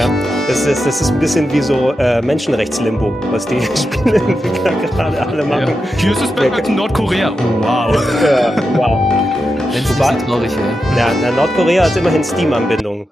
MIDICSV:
0, 0, Header, 1, 7, 480
1, 0, Start_track
1, 0, Key_signature, 1, "major"
1, 0, Tempo, 489796
1, 33, Time_signature, 2, 2, 24, 8
1, 12546, End_track
2, 0, Start_track
2, 0, Title_t, "Trumpet"
2, 0, Program_c, 0, 56
2, 47, Note_on_c, 0, 69, 127
2, 765, Note_on_c, 0, 71, 92
2, 779, Note_off_c, 0, 69, 0
2, 1001, Note_on_c, 0, 67, 104
2, 1015, Note_off_c, 0, 71, 0
2, 1240, Note_off_c, 0, 67, 0
2, 1261, Note_on_c, 0, 69, 75
2, 1503, Note_on_c, 0, 71, 84
2, 1518, Note_off_c, 0, 69, 0
2, 1864, Note_off_c, 0, 71, 0
2, 9657, Note_on_c, 0, 67, 122
2, 9807, Note_on_c, 0, 69, 82
2, 9822, Note_off_c, 0, 67, 0
2, 9899, Note_off_c, 0, 69, 0
2, 9927, Note_on_c, 0, 69, 94
2, 10152, Note_on_c, 0, 67, 78
2, 10167, Note_off_c, 0, 69, 0
2, 10268, Note_off_c, 0, 67, 0
2, 10291, Note_on_c, 0, 72, 81
2, 10304, Note_on_c, 0, 71, 77
2, 10319, Note_off_c, 0, 72, 0
2, 10325, Note_on_c, 0, 72, 72
2, 10339, Note_off_c, 0, 71, 0
2, 10370, Note_off_c, 0, 72, 0
2, 10381, Note_on_c, 0, 71, 99
2, 10590, Note_on_c, 0, 72, 122
2, 10604, Note_off_c, 0, 71, 0
2, 10835, Note_on_c, 0, 69, 106
2, 10850, Note_off_c, 0, 72, 0
2, 11066, Note_on_c, 0, 71, 109
2, 11081, Note_off_c, 0, 69, 0
2, 11444, Note_off_c, 0, 71, 0
2, 11568, Note_on_c, 0, 67, 127
2, 11686, Note_off_c, 0, 67, 0
2, 11718, Note_on_c, 0, 69, 97
2, 11806, Note_off_c, 0, 69, 0
2, 11832, Note_on_c, 0, 69, 92
2, 12053, Note_on_c, 0, 67, 99
2, 12067, Note_off_c, 0, 69, 0
2, 12184, Note_on_c, 0, 72, 73
2, 12198, Note_off_c, 0, 67, 0
2, 12283, Note_on_c, 0, 71, 91
2, 12298, Note_off_c, 0, 72, 0
2, 12511, Note_off_c, 0, 71, 0
2, 12546, End_track
3, 0, Start_track
3, 0, Title_t, "Flugelhorn"
3, 0, Program_c, 1, 56
3, 29, Note_on_c, 1, 62, 123
3, 774, Note_on_c, 1, 67, 88
3, 789, Note_off_c, 1, 62, 0
3, 1010, Note_on_c, 1, 62, 87
3, 1025, Note_off_c, 1, 67, 0
3, 1245, Note_off_c, 1, 62, 0
3, 1265, Note_on_c, 1, 66, 72
3, 1523, Note_on_c, 1, 67, 84
3, 1538, Note_off_c, 1, 66, 0
3, 1874, Note_off_c, 1, 67, 0
3, 2663, Note_on_c, 1, 74, 79
3, 2837, Note_on_c, 1, 72, 67
3, 2852, Note_off_c, 1, 74, 0
3, 2880, Note_on_c, 1, 71, 97
3, 2895, Note_off_c, 1, 72, 0
3, 3224, Note_on_c, 1, 74, 83
3, 3239, Note_off_c, 1, 71, 0
3, 3493, Note_off_c, 1, 74, 0
3, 3493, Note_on_c, 1, 74, 74
3, 3541, Note_on_c, 1, 72, 86
3, 3556, Note_off_c, 1, 74, 0
3, 3848, Note_off_c, 1, 72, 0
3, 3854, Note_on_c, 1, 71, 92
3, 4183, Note_on_c, 1, 72, 76
3, 4198, Note_off_c, 1, 71, 0
3, 4341, Note_on_c, 1, 71, 100
3, 4355, Note_off_c, 1, 72, 0
3, 4594, Note_off_c, 1, 71, 0
3, 4600, Note_on_c, 1, 69, 101
3, 4817, Note_on_c, 1, 67, 97
3, 4831, Note_off_c, 1, 69, 0
3, 5153, Note_on_c, 1, 66, 76
3, 5168, Note_off_c, 1, 67, 0
3, 5328, Note_on_c, 1, 67, 84
3, 5343, Note_off_c, 1, 66, 0
3, 5569, Note_on_c, 1, 66, 80
3, 5584, Note_off_c, 1, 67, 0
3, 5808, Note_off_c, 1, 66, 0
3, 5837, Note_on_c, 1, 64, 99
3, 6062, Note_on_c, 1, 66, 75
3, 6077, Note_off_c, 1, 64, 0
3, 6336, Note_on_c, 1, 67, 78
3, 6350, Note_off_c, 1, 66, 0
3, 7031, Note_off_c, 1, 67, 0
3, 7242, Note_on_c, 1, 71, 74
3, 7467, Note_off_c, 1, 71, 0
3, 7481, Note_on_c, 1, 74, 101
3, 7966, Note_on_c, 1, 78, 97
3, 7981, Note_off_c, 1, 74, 0
3, 8421, Note_off_c, 1, 78, 0
3, 8427, Note_on_c, 1, 79, 127
3, 9594, Note_off_c, 1, 79, 0
3, 9662, Note_on_c, 1, 62, 81
3, 9797, Note_on_c, 1, 66, 85
3, 9812, Note_off_c, 1, 62, 0
3, 9894, Note_off_c, 1, 66, 0
3, 9902, Note_on_c, 1, 66, 68
3, 10141, Note_on_c, 1, 62, 77
3, 10156, Note_off_c, 1, 66, 0
3, 10263, Note_off_c, 1, 62, 0
3, 10285, Note_on_c, 1, 69, 68
3, 10303, Note_off_c, 1, 69, 0
3, 10354, Note_on_c, 1, 69, 62
3, 10374, Note_off_c, 1, 69, 0
3, 10379, Note_on_c, 1, 67, 90
3, 10606, Note_off_c, 1, 67, 0
3, 10606, Note_on_c, 1, 67, 110
3, 10840, Note_on_c, 1, 66, 89
3, 10855, Note_off_c, 1, 67, 0
3, 11081, Note_on_c, 1, 67, 78
3, 11095, Note_off_c, 1, 66, 0
3, 11451, Note_off_c, 1, 67, 0
3, 11566, Note_on_c, 1, 62, 88
3, 11685, Note_off_c, 1, 62, 0
3, 11703, Note_on_c, 1, 66, 65
3, 11798, Note_off_c, 1, 66, 0
3, 11816, Note_on_c, 1, 66, 67
3, 12054, Note_on_c, 1, 62, 84
3, 12068, Note_off_c, 1, 66, 0
3, 12197, Note_on_c, 1, 69, 72
3, 12212, Note_off_c, 1, 62, 0
3, 12274, Note_on_c, 1, 67, 83
3, 12289, Note_off_c, 1, 69, 0
3, 12508, Note_off_c, 1, 67, 0
3, 12514, Note_on_c, 1, 67, 98
3, 12546, Note_off_c, 1, 67, 0
3, 12546, End_track
4, 0, Start_track
4, 0, Title_t, "Euphonium"
4, 0, Program_c, 2, 58
4, 24, Note_on_c, 2, 62, 93
4, 123, Note_off_c, 2, 62, 0
4, 258, Note_on_c, 2, 62, 78
4, 358, Note_off_c, 2, 62, 0
4, 512, Note_on_c, 2, 62, 65
4, 609, Note_off_c, 2, 62, 0
4, 735, Note_on_c, 2, 62, 66
4, 836, Note_off_c, 2, 62, 0
4, 1004, Note_on_c, 2, 62, 78
4, 1099, Note_off_c, 2, 62, 0
4, 1244, Note_on_c, 2, 62, 78
4, 1339, Note_off_c, 2, 62, 0
4, 1476, Note_on_c, 2, 62, 60
4, 1573, Note_off_c, 2, 62, 0
4, 1729, Note_on_c, 2, 62, 47
4, 1824, Note_off_c, 2, 62, 0
4, 2215, Note_on_c, 2, 62, 61
4, 2308, Note_off_c, 2, 62, 0
4, 2679, Note_on_c, 2, 62, 67
4, 2776, Note_off_c, 2, 62, 0
4, 3149, Note_on_c, 2, 62, 77
4, 3248, Note_off_c, 2, 62, 0
4, 3632, Note_on_c, 2, 62, 67
4, 3731, Note_off_c, 2, 62, 0
4, 4136, Note_on_c, 2, 62, 73
4, 4230, Note_off_c, 2, 62, 0
4, 4602, Note_on_c, 2, 62, 63
4, 4699, Note_off_c, 2, 62, 0
4, 5092, Note_on_c, 2, 64, 69
4, 5187, Note_off_c, 2, 64, 0
4, 5559, Note_on_c, 2, 64, 53
4, 5656, Note_off_c, 2, 64, 0
4, 6041, Note_on_c, 2, 62, 65
4, 6138, Note_off_c, 2, 62, 0
4, 6521, Note_on_c, 2, 62, 63
4, 6618, Note_off_c, 2, 62, 0
4, 7017, Note_on_c, 2, 62, 77
4, 7111, Note_off_c, 2, 62, 0
4, 7479, Note_on_c, 2, 62, 71
4, 7576, Note_off_c, 2, 62, 0
4, 7954, Note_on_c, 2, 62, 92
4, 8052, Note_off_c, 2, 62, 0
4, 8446, Note_on_c, 2, 62, 63
4, 8542, Note_off_c, 2, 62, 0
4, 8931, Note_on_c, 2, 62, 77
4, 9026, Note_off_c, 2, 62, 0
4, 9402, Note_on_c, 2, 62, 65
4, 9498, Note_off_c, 2, 62, 0
4, 9886, Note_on_c, 2, 62, 71
4, 9981, Note_off_c, 2, 62, 0
4, 10387, Note_on_c, 2, 62, 63
4, 10477, Note_off_c, 2, 62, 0
4, 10865, Note_on_c, 2, 62, 81
4, 10956, Note_off_c, 2, 62, 0
4, 11312, Note_on_c, 2, 62, 72
4, 11410, Note_off_c, 2, 62, 0
4, 11796, Note_on_c, 2, 62, 84
4, 11893, Note_off_c, 2, 62, 0
4, 12298, Note_on_c, 2, 62, 65
4, 12390, Note_off_c, 2, 62, 0
4, 12546, End_track
5, 0, Start_track
5, 0, Title_t, "Trombone"
5, 0, Program_c, 3, 57
5, 18, Note_on_c, 3, 59, 91
5, 118, Note_off_c, 3, 59, 0
5, 271, Note_on_c, 3, 59, 77
5, 368, Note_off_c, 3, 59, 0
5, 499, Note_on_c, 3, 59, 68
5, 599, Note_off_c, 3, 59, 0
5, 751, Note_on_c, 3, 59, 64
5, 848, Note_off_c, 3, 59, 0
5, 988, Note_on_c, 3, 59, 90
5, 1086, Note_off_c, 3, 59, 0
5, 1226, Note_on_c, 3, 59, 76
5, 1325, Note_off_c, 3, 59, 0
5, 1464, Note_on_c, 3, 59, 58
5, 1564, Note_off_c, 3, 59, 0
5, 1706, Note_on_c, 3, 59, 53
5, 1805, Note_off_c, 3, 59, 0
5, 2189, Note_on_c, 3, 59, 50
5, 2288, Note_off_c, 3, 59, 0
5, 2680, Note_on_c, 3, 59, 66
5, 2777, Note_off_c, 3, 59, 0
5, 3151, Note_on_c, 3, 59, 68
5, 3250, Note_off_c, 3, 59, 0
5, 3650, Note_on_c, 3, 59, 64
5, 3745, Note_off_c, 3, 59, 0
5, 4121, Note_on_c, 3, 59, 68
5, 4218, Note_off_c, 3, 59, 0
5, 4594, Note_on_c, 3, 59, 66
5, 4692, Note_off_c, 3, 59, 0
5, 5086, Note_on_c, 3, 59, 60
5, 5182, Note_off_c, 3, 59, 0
5, 5565, Note_on_c, 3, 59, 60
5, 5662, Note_off_c, 3, 59, 0
5, 6040, Note_on_c, 3, 59, 59
5, 6137, Note_off_c, 3, 59, 0
5, 6529, Note_on_c, 3, 59, 67
5, 6624, Note_off_c, 3, 59, 0
5, 7013, Note_on_c, 3, 59, 72
5, 7108, Note_off_c, 3, 59, 0
5, 7471, Note_on_c, 3, 59, 66
5, 7570, Note_off_c, 3, 59, 0
5, 7964, Note_on_c, 3, 59, 62
5, 8060, Note_off_c, 3, 59, 0
5, 8460, Note_on_c, 3, 59, 72
5, 8552, Note_off_c, 3, 59, 0
5, 8931, Note_on_c, 3, 59, 76
5, 9025, Note_off_c, 3, 59, 0
5, 9412, Note_on_c, 3, 59, 72
5, 9506, Note_off_c, 3, 59, 0
5, 9901, Note_on_c, 3, 59, 70
5, 9993, Note_off_c, 3, 59, 0
5, 10384, Note_on_c, 3, 59, 61
5, 10475, Note_off_c, 3, 59, 0
5, 10862, Note_on_c, 3, 59, 71
5, 10954, Note_off_c, 3, 59, 0
5, 11324, Note_on_c, 3, 59, 82
5, 11419, Note_off_c, 3, 59, 0
5, 11794, Note_on_c, 3, 59, 76
5, 11891, Note_off_c, 3, 59, 0
5, 12283, Note_on_c, 3, 59, 67
5, 12378, Note_off_c, 3, 59, 0
5, 12546, End_track
6, 0, Start_track
6, 0, Title_t, "Tuba"
6, 0, Program_c, 4, 58
6, 45, Note_on_c, 4, 31, 102
6, 307, Note_off_c, 4, 31, 0
6, 523, Note_on_c, 4, 38, 105
6, 786, Note_off_c, 4, 38, 0
6, 1003, Note_on_c, 4, 31, 116
6, 1266, Note_off_c, 4, 31, 0
6, 1478, Note_on_c, 4, 38, 104
6, 1743, Note_off_c, 4, 38, 0
6, 1956, Note_on_c, 4, 31, 72
6, 2222, Note_off_c, 4, 31, 0
6, 2436, Note_on_c, 4, 38, 94
6, 2703, Note_off_c, 4, 38, 0
6, 2929, Note_on_c, 4, 31, 85
6, 3192, Note_off_c, 4, 31, 0
6, 3408, Note_on_c, 4, 38, 88
6, 3672, Note_off_c, 4, 38, 0
6, 3892, Note_on_c, 4, 35, 84
6, 4155, Note_off_c, 4, 35, 0
6, 4360, Note_on_c, 4, 42, 114
6, 4626, Note_off_c, 4, 42, 0
6, 4848, Note_on_c, 4, 40, 86
6, 5112, Note_off_c, 4, 40, 0
6, 5327, Note_on_c, 4, 35, 102
6, 5591, Note_off_c, 4, 35, 0
6, 5803, Note_on_c, 4, 43, 84
6, 6068, Note_off_c, 4, 43, 0
6, 6293, Note_on_c, 4, 38, 93
6, 6555, Note_off_c, 4, 38, 0
6, 6770, Note_on_c, 4, 43, 93
6, 7033, Note_off_c, 4, 43, 0
6, 7253, Note_on_c, 4, 42, 103
6, 7515, Note_off_c, 4, 42, 0
6, 7728, Note_on_c, 4, 35, 108
6, 7991, Note_off_c, 4, 35, 0
6, 8212, Note_on_c, 4, 32, 104
6, 8474, Note_off_c, 4, 32, 0
6, 8694, Note_on_c, 4, 31, 97
6, 8955, Note_off_c, 4, 31, 0
6, 9174, Note_on_c, 4, 38, 111
6, 9435, Note_off_c, 4, 38, 0
6, 9667, Note_on_c, 4, 31, 87
6, 9924, Note_off_c, 4, 31, 0
6, 10139, Note_on_c, 4, 38, 110
6, 10398, Note_off_c, 4, 38, 0
6, 10625, Note_on_c, 4, 31, 84
6, 10882, Note_off_c, 4, 31, 0
6, 11107, Note_on_c, 4, 38, 87
6, 11363, Note_off_c, 4, 38, 0
6, 11584, Note_on_c, 4, 35, 90
6, 11841, Note_off_c, 4, 35, 0
6, 12060, Note_on_c, 4, 42, 113
6, 12317, Note_off_c, 4, 42, 0
6, 12546, End_track
7, 0, Start_track
7, 0, Title_t, "Davul"
7, 2, Note_on_c, 9, 43, 84
7, 100, Note_off_c, 9, 43, 0
7, 147, Note_on_c, 9, 37, 23
7, 241, Note_off_c, 9, 37, 0
7, 241, Note_on_c, 9, 37, 70
7, 339, Note_off_c, 9, 37, 0
7, 500, Note_on_c, 9, 37, 67
7, 598, Note_off_c, 9, 37, 0
7, 750, Note_on_c, 9, 37, 69
7, 848, Note_off_c, 9, 37, 0
7, 994, Note_on_c, 9, 43, 101
7, 1092, Note_off_c, 9, 43, 0
7, 1229, Note_on_c, 9, 37, 63
7, 1327, Note_off_c, 9, 37, 0
7, 1361, Note_on_c, 9, 37, 25
7, 1459, Note_off_c, 9, 37, 0
7, 1471, Note_on_c, 9, 37, 67
7, 1569, Note_off_c, 9, 37, 0
7, 1604, Note_on_c, 9, 37, 24
7, 1702, Note_off_c, 9, 37, 0
7, 1704, Note_on_c, 9, 37, 69
7, 1802, Note_off_c, 9, 37, 0
7, 1941, Note_on_c, 9, 43, 79
7, 2039, Note_off_c, 9, 43, 0
7, 2183, Note_on_c, 9, 37, 58
7, 2281, Note_off_c, 9, 37, 0
7, 2417, Note_on_c, 9, 37, 69
7, 2515, Note_off_c, 9, 37, 0
7, 2664, Note_on_c, 9, 37, 69
7, 2762, Note_off_c, 9, 37, 0
7, 2796, Note_on_c, 9, 37, 27
7, 2894, Note_off_c, 9, 37, 0
7, 2906, Note_on_c, 9, 43, 103
7, 3004, Note_off_c, 9, 43, 0
7, 3157, Note_on_c, 9, 37, 68
7, 3255, Note_off_c, 9, 37, 0
7, 3399, Note_on_c, 9, 37, 86
7, 3497, Note_off_c, 9, 37, 0
7, 3633, Note_on_c, 9, 37, 78
7, 3731, Note_off_c, 9, 37, 0
7, 3761, Note_on_c, 9, 37, 25
7, 3859, Note_off_c, 9, 37, 0
7, 3872, Note_on_c, 9, 43, 106
7, 3970, Note_off_c, 9, 43, 0
7, 4119, Note_on_c, 9, 37, 68
7, 4217, Note_off_c, 9, 37, 0
7, 4353, Note_on_c, 9, 37, 67
7, 4451, Note_off_c, 9, 37, 0
7, 4593, Note_on_c, 9, 37, 81
7, 4691, Note_off_c, 9, 37, 0
7, 4729, Note_on_c, 9, 37, 24
7, 4821, Note_on_c, 9, 43, 105
7, 4827, Note_off_c, 9, 37, 0
7, 4919, Note_off_c, 9, 43, 0
7, 4960, Note_on_c, 9, 37, 22
7, 5058, Note_off_c, 9, 37, 0
7, 5062, Note_on_c, 9, 37, 74
7, 5160, Note_off_c, 9, 37, 0
7, 5200, Note_on_c, 9, 37, 28
7, 5298, Note_off_c, 9, 37, 0
7, 5306, Note_on_c, 9, 37, 76
7, 5404, Note_off_c, 9, 37, 0
7, 5452, Note_on_c, 9, 37, 34
7, 5550, Note_off_c, 9, 37, 0
7, 5555, Note_on_c, 9, 37, 80
7, 5653, Note_off_c, 9, 37, 0
7, 5806, Note_on_c, 9, 43, 93
7, 5904, Note_off_c, 9, 43, 0
7, 6039, Note_on_c, 9, 37, 84
7, 6137, Note_off_c, 9, 37, 0
7, 6279, Note_on_c, 9, 37, 86
7, 6377, Note_off_c, 9, 37, 0
7, 6514, Note_on_c, 9, 37, 80
7, 6612, Note_off_c, 9, 37, 0
7, 6654, Note_on_c, 9, 37, 21
7, 6752, Note_off_c, 9, 37, 0
7, 6758, Note_on_c, 9, 43, 100
7, 6856, Note_off_c, 9, 43, 0
7, 7005, Note_on_c, 9, 37, 77
7, 7103, Note_off_c, 9, 37, 0
7, 7235, Note_on_c, 9, 37, 84
7, 7333, Note_off_c, 9, 37, 0
7, 7475, Note_on_c, 9, 37, 70
7, 7573, Note_off_c, 9, 37, 0
7, 7612, Note_on_c, 9, 37, 26
7, 7710, Note_off_c, 9, 37, 0
7, 7726, Note_on_c, 9, 43, 91
7, 7824, Note_off_c, 9, 43, 0
7, 7957, Note_on_c, 9, 37, 67
7, 8055, Note_off_c, 9, 37, 0
7, 8206, Note_on_c, 9, 37, 68
7, 8304, Note_off_c, 9, 37, 0
7, 8444, Note_on_c, 9, 37, 75
7, 8542, Note_off_c, 9, 37, 0
7, 8588, Note_on_c, 9, 37, 28
7, 8686, Note_off_c, 9, 37, 0
7, 8692, Note_on_c, 9, 43, 113
7, 8790, Note_off_c, 9, 43, 0
7, 8826, Note_on_c, 9, 37, 23
7, 8924, Note_off_c, 9, 37, 0
7, 8924, Note_on_c, 9, 37, 75
7, 9022, Note_off_c, 9, 37, 0
7, 9052, Note_on_c, 9, 37, 25
7, 9150, Note_off_c, 9, 37, 0
7, 9164, Note_on_c, 9, 37, 68
7, 9262, Note_off_c, 9, 37, 0
7, 9407, Note_on_c, 9, 37, 76
7, 9505, Note_off_c, 9, 37, 0
7, 9649, Note_on_c, 9, 43, 109
7, 9747, Note_off_c, 9, 43, 0
7, 9886, Note_on_c, 9, 37, 72
7, 9984, Note_off_c, 9, 37, 0
7, 10125, Note_on_c, 9, 37, 71
7, 10223, Note_off_c, 9, 37, 0
7, 10365, Note_on_c, 9, 37, 78
7, 10463, Note_off_c, 9, 37, 0
7, 10503, Note_on_c, 9, 37, 25
7, 10601, Note_off_c, 9, 37, 0
7, 10609, Note_on_c, 9, 43, 103
7, 10707, Note_off_c, 9, 43, 0
7, 10844, Note_on_c, 9, 37, 75
7, 10942, Note_off_c, 9, 37, 0
7, 11088, Note_on_c, 9, 37, 64
7, 11186, Note_off_c, 9, 37, 0
7, 11319, Note_on_c, 9, 37, 67
7, 11417, Note_off_c, 9, 37, 0
7, 11460, Note_on_c, 9, 37, 24
7, 11558, Note_off_c, 9, 37, 0
7, 11560, Note_on_c, 9, 43, 103
7, 11658, Note_off_c, 9, 43, 0
7, 11803, Note_on_c, 9, 37, 75
7, 11901, Note_off_c, 9, 37, 0
7, 12044, Note_on_c, 9, 37, 76
7, 12142, Note_off_c, 9, 37, 0
7, 12297, Note_on_c, 9, 37, 75
7, 12395, Note_off_c, 9, 37, 0
7, 12436, Note_on_c, 9, 37, 24
7, 12534, Note_off_c, 9, 37, 0
7, 12546, End_track
0, 0, End_of_file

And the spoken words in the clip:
Ja, das, ist, das ist ein bisschen wie so äh, Menschenrechtslimbo, was die Spieleentwickler gerade alle machen. Ja. Hier ist es besser als in Nordkorea. Oh, wow. Ja, wow. Wenn es nicht so traurig wäre. Ja, na, Nordkorea hat immerhin Steam-Anbindung.